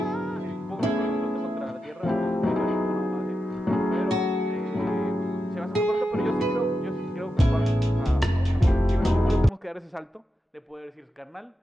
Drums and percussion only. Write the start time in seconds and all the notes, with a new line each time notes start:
7.39 kick, closed hi-hat
7.66 closed hi-hat
7.82 closed hi-hat
8.06 closed hi-hat
8.22 cross-stick, closed hi-hat
8.45 closed hi-hat
8.62 kick, closed hi-hat
8.89 closed hi-hat
9.05 closed hi-hat
9.30 closed hi-hat
9.44 kick